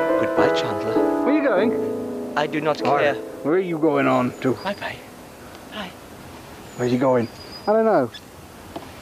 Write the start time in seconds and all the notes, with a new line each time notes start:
0.09 E4 C5
0.37 E3 E4 G#4 B4
0.66 E4
0.87 A4
0.95 E3 D4 E4 G#4
1.25 E4
1.56 A1 E2 A4
2.79 E4 A4 C5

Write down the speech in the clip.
Goodbye, Chandler. Where are you going? I do not Or, care. where are you going on to? Bye bye. Bye. Where's you going? I don't know.